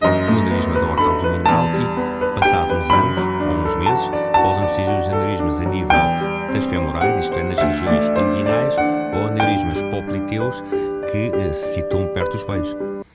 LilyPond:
\new Staff \with { instrumentName = "Upright piano" } { \time 12/8 \key g \major \tempo 4. = 37 << { dis''4 b''8 a''4 g''8 b''4 a''8 a''4. | g''4 fis''8 e''16 d''16 c''16 d''16 fis''8 g''2~ g''8 r8 | } \\ { fis,16 a16 b16 b'16 a'16 b'16 e,16 g16 b16 b'16 g'16 b'16 fis,16 fis16 d'16 a'16 fis'16 d''16 fis'16 d''16 fis'16 a'16 d'16 fis16 | e,16 g16 c'16 c''16 g'16 c''16 d,16 a16 d'16 a'16 d'16 a'16 g,16 g16 d'16 b'16 g'16 d''16 g'16 d''16 g'16 b'16 d'16 g16 | } >> }